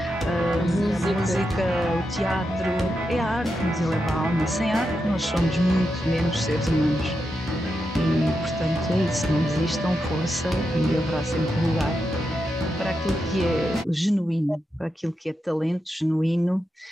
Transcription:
Already playing: fingered electric bass E1, distorted electric guitar E2 B2 E3 B3, lead electric guitar E5
0.06 clean electric guitar E3 G#3 B3 E4
0.21 fingered electric bass B1, distorted electric guitar B2 F#3 B3, lead electric guitar C#5, kick, floor tom
0.38 clean electric guitar B2 F#3 B3 C#4
0.53 fingered electric bass B1, distorted electric guitar B2 F#3 B3, muted clean electric guitar stroke, floor tom
0.86 fingered electric bass B1, distorted electric guitar B2 F#3 B3
1.02 clean electric guitar B2 F#3 B3 C#4, floor tom
1.18 fingered electric bass B1, distorted electric guitar B2 F#3 B3, mid tom
1.35 clean electric guitar B2 F#3 B3 C#4, mid tom
1.50 fingered electric bass B1, distorted electric guitar B2 F#3 B3, kick, floor tom
1.68 clean electric guitar B2 F#3 B3 C#4
1.82 fingered electric bass B1, distorted electric guitar B2 F#3 B3, lead electric guitar G#5, floor tom
2.00 lead electric guitar F#5, muted clean electric guitar stroke
2.15 fingered electric bass B1, clean electric guitar B2 F#3 B3 C#4, distorted electric guitar B2 F#3 B3, lead electric guitar E5
2.30 lead electric guitar F#5, floor tom
2.48 fingered electric bass F#2, distorted electric guitar B2 F#3 B3, lead electric guitar E5
2.64 clean electric guitar B2 F#3 B3 C#4
2.79 fingered electric bass E1, distorted electric guitar E2 B2 E3, kick, floor tom
2.96 clean electric guitar E3 G#3 B3 E4
3.11 fingered electric bass E1, distorted electric guitar E2 B2 E3, muted clean electric guitar stroke, floor tom
3.44 fingered electric bass E1, distorted electric guitar E2 B2 E3, snare
3.60 clean electric guitar E3 G#3 B3 E4, floor tom
3.76 fingered electric bass E1, distorted electric guitar E2 B2 E3
3.92 clean electric guitar E3 G#3 B3 E4, mid tom
4.08 fingered electric bass E1, distorted electric guitar E2 B2 E3, kick, floor tom
4.24 clean electric guitar E3 G#3 B3 E4
4.40 fingered electric bass C#2, distorted electric guitar E2 B2 E3, lead electric guitar D5, floor tom
4.57 muted clean electric guitar stroke
4.72 fingered electric bass E1, distorted electric guitar E2 B2 E3, clean electric guitar E3 G#3 B3 E4, snare
4.89 floor tom
5.05 fingered electric bass C#2, distorted electric guitar E2 B2 E3, lead electric guitar B4
5.22 clean electric guitar E3 G#3 B3 E4, lead electric guitar A4
5.37 fingered electric bass B1, distorted electric guitar B2 F#3 B3, lead electric guitar C#5, kick, floor tom
5.69 fingered electric bass B1, distorted electric guitar B2 F#3 B3, floor tom
6.01 fingered electric bass B1, distorted electric guitar B2 F#3 B3
6.18 floor tom
6.34 fingered electric bass B1, distorted electric guitar B2 F#3 B3, mid tom
6.51 mid tom
6.66 fingered electric bass B1, distorted electric guitar B2 F#3 B3, kick, floor tom
6.98 fingered electric bass B1, distorted electric guitar B2 F#3 B3, floor tom
7.31 fingered electric bass B1, distorted electric guitar B2 F#3 B3
7.47 floor tom
7.62 fingered electric bass F#2, distorted electric guitar B2 F#3 B3, lead electric guitar G4
7.80 lead electric guitar B4
7.95 fingered electric bass E1, distorted electric guitar E2 B2 E3, lead electric guitar D5, kick, floor tom
8.13 lead electric guitar E5
8.27 fingered electric bass E1, distorted electric guitar E2 B2 E3, floor tom
8.59 fingered electric bass E1, distorted electric guitar E2 B2 E3
8.76 floor tom
8.92 fingered electric bass E1, distorted electric guitar E2 B2 E3, mid tom
8.99 lead electric guitar D5
9.08 mid tom
9.23 fingered electric bass E1, distorted electric guitar E2 B2 E3, kick, floor tom
9.42 lead electric guitar D5
9.56 fingered electric bass C#2, distorted electric guitar E2 B2 E3, lead electric guitar B4, floor tom
9.74 lead electric guitar D5
9.87 fingered electric bass E1, distorted electric guitar E2 B2 E3
10.04 lead electric guitar B4, floor tom
10.20 fingered electric bass E1, distorted electric guitar E2 B2 E3, lead electric guitar B4
10.51 fingered electric bass B1, distorted electric guitar B2 F#3 B3, kick, floor tom
10.84 fingered electric bass B1, distorted electric guitar B2 F#3 B3, floor tom
11.16 fingered electric bass B1, distorted electric guitar B2 F#3 B3
11.32 floor tom
11.48 fingered electric bass B1, distorted electric guitar B2 F#3 B3, mid tom
11.65 mid tom
11.81 fingered electric bass B1, distorted electric guitar B2 F#3 B3, lead electric guitar E5, kick, floor tom
11.98 lead electric guitar C#5
12.13 fingered electric bass B1, distorted electric guitar B2 F#3 B3, lead electric guitar B4, floor tom
12.32 lead electric guitar E5
12.44 fingered electric bass B1, distorted electric guitar B2 F#3 B3, lead electric guitar C#5
12.61 lead electric guitar B4, floor tom
12.77 fingered electric bass D#2, distorted electric guitar B2 F#3 B3, lead electric guitar E5
12.97 lead electric guitar C#5
13.09 fingered electric bass E1, distorted electric guitar E2 B2 E3, kick, floor tom
13.14 lead electric guitar B4
13.40 fingered electric bass E1, distorted electric guitar E2 B2 E3, floor tom
13.45 lead electric guitar E5
13.74 fingered electric bass E1, distorted electric guitar E2 B2 E3, snare

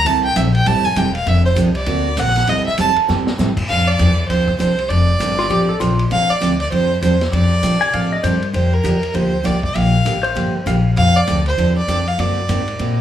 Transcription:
0.05 upright bass C2, steel-string acoustic guitar C3 E3 G3 C4 E4 A4, fiddle A5, ride
0.24 fiddle G5
0.35 upright bass A#1, steel-string acoustic guitar C3 E3 G3 C4 E4 A4, fiddle E5, hi-hat pedal, ride
0.54 fiddle G5, ride
0.66 upright bass A1, steel-string acoustic guitar C3 E3 G3 C4 E4 A4, fiddle A5, ride
0.85 fiddle G#5, muted upright bass stroke
0.95 upright bass E1, steel-string acoustic guitar C3 E3 G3 C4 E4 A4, fiddle G5, hi-hat pedal, ride
1.15 fiddle F5, ride
1.26 upright bass F1, steel-string acoustic guitar F3 C4 D4 A4, fiddle E5, ride
1.45 fiddle C5
1.55 upright bass C2, steel-string acoustic guitar F3 C4 D4 A4, hi-hat pedal, ride
1.75 fiddle D5, ride
1.86 upright bass D2, steel-string acoustic guitar D3 A#3 C4 F#4 A#4, ride
2.17 upright bass A#1, steel-string acoustic guitar D3 A#3 C4 F#4 A#4, fiddle F#5, hi-hat pedal, ride
2.27 snare
2.36 snare, ride
2.47 upright bass C2, steel-string acoustic guitar C3 E3 G3 C4 E4 A4, fiddle D#5, ride
2.66 fiddle E5, muted upright bass stroke
2.78 upright bass E2, steel-string acoustic guitar C3 E3 G3 C4 E4 A4, fiddle A5, hi-hat pedal, ride
2.96 muted upright bass stroke, ride
3.08 upright bass G2, steel-string acoustic guitar C3 E3 G3 C4 E4 A4, snare
3.27 muted upright bass stroke, snare
3.38 upright bass A2, steel-string acoustic guitar C3 E3 G3 C4 E4 A4, snare, hi-hat pedal
3.57 kick, crash
3.68 upright bass F2, steel-string acoustic guitar F3 C4 D4 A4, fiddle F5
3.88 fiddle D5
3.98 upright bass E2, steel-string acoustic guitar F3 C4 D4 A4, hi-hat pedal, ride
4.29 upright bass D2, steel-string acoustic guitar F3 C4 D4 A4, fiddle C5, ride
4.48 kick
4.59 upright bass C2, steel-string acoustic guitar F3 C4 D4 A4, fiddle C5, hi-hat pedal, ride
4.78 ride
4.89 upright bass F1, steel-string acoustic guitar F3 C4 D4 A4, fiddle D5, ride
5.19 upright bass G1, steel-string acoustic guitar F3 C4 D4 A4, hi-hat pedal, ride
5.39 electric slide guitar F4, snare
5.50 upright bass A1, steel-string acoustic guitar F3 C4 D4 A4, electric slide guitar G4, ride
5.69 electric slide guitar A4
5.80 upright bass A#1, steel-string acoustic guitar F3 C4 D4 A4, electric slide guitar F4, hi-hat pedal, ride
5.99 ride
6.11 upright bass C2, steel-string acoustic guitar F3 C4 D4 A4, fiddle F5, ride
6.30 fiddle D5, muted upright bass stroke
6.40 upright bass D2, steel-string acoustic guitar F3 C4 D4 A4, hi-hat pedal, ride
6.60 fiddle D5, ride
6.71 upright bass F2, steel-string acoustic guitar F3 C4 D4 A4, fiddle C5, ride
7.02 upright bass E2, steel-string acoustic guitar F3 C4 D4 A4, fiddle C5, hi-hat pedal, ride
7.21 snare, ride
7.32 upright bass F2, steel-string acoustic guitar F3 C4 D4 A4, fiddle D5, ride
7.62 upright bass C3, steel-string acoustic guitar F3 C4 D4 A4, hi-hat pedal, ride
7.81 electric slide guitar G#5, ride
7.93 upright bass A2, steel-string acoustic guitar F3 C4 D4 A4, electric slide guitar F5, ride
8.12 electric slide guitar D#5
8.23 upright bass G2, steel-string acoustic guitar F3 C4 D4 A4, electric slide guitar C5, hi-hat pedal, ride
8.42 ride
8.53 upright bass F2, steel-string acoustic guitar D3 F3 A#3 D4 G4, fiddle C5, ride
8.73 fiddle A#4
8.83 upright bass E2, steel-string acoustic guitar D3 F3 A#3 D4 G4, hi-hat pedal, ride
9.03 ride
9.14 upright bass D2, steel-string acoustic guitar D3 F3 A#3 D4 G4, fiddle C5, ride
9.44 upright bass C2, steel-string acoustic guitar D3 F3 A#3 D4 G4, fiddle D5, hi-hat pedal, ride
9.63 fiddle D5, kick
9.74 upright bass A#1, steel-string acoustic guitar D3 F3 A#3 D4 G4, fiddle F5, ride
10.05 upright bass A1, steel-string acoustic guitar D3 F3 A#3 D4 G4, hi-hat pedal, ride
10.23 electric slide guitar C5, ride
10.35 upright bass G1, steel-string acoustic guitar D3 F3 A#3 D4 G4, ride
10.66 upright bass A#1, steel-string acoustic guitar D3 F3 A#3 D4 G4, electric slide guitar F5, hi-hat pedal, ride
10.97 upright bass F2, steel-string acoustic guitar F3 C4 D4 A4, fiddle F5, ride
11.16 fiddle D5
11.27 upright bass D2, steel-string acoustic guitar F3 C4 D4 A4, hi-hat pedal, ride
11.46 fiddle C5, ride
11.58 upright bass E2, steel-string acoustic guitar F3 C4 D4 A4, ride
11.78 fiddle D5
11.88 upright bass F2, steel-string acoustic guitar F3 C4 D4 A4, hi-hat pedal, ride
12.07 fiddle F5
12.18 upright bass F#2, steel-string acoustic guitar D3 A#3 C4 F#4 A#4, fiddle D5, ride
12.48 upright bass G#2, steel-string acoustic guitar D3 A#3 C4 F#4 A#4, hi-hat pedal, ride
12.68 ride
12.79 upright bass A#2, steel-string acoustic guitar D3 A#3 C4 F#4 A#4, ride

